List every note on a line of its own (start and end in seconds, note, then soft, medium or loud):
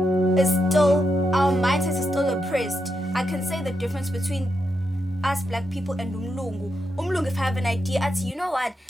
0.00 2.45 F#2 medium
0.00 2.46 F#3 medium
0.00 2.42 C#4 medium
0.00 2.44 F#4 medium
0.00 2.43 C#5 medium
0.00 2.43 F#5 medium
0.00 2.47 F#5 medium
2.44 8.31 F#2 medium
2.44 8.31 F#3 medium
2.44 8.31 C#4 medium
3.31 8.31 C#5 medium
4.15 8.31 F#4 medium
5.07 8.31 F#5 medium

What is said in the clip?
is still our mindset is still oppressed. I can say the difference between us black people and umlungu. Umlungu, if I have an idea, you know what?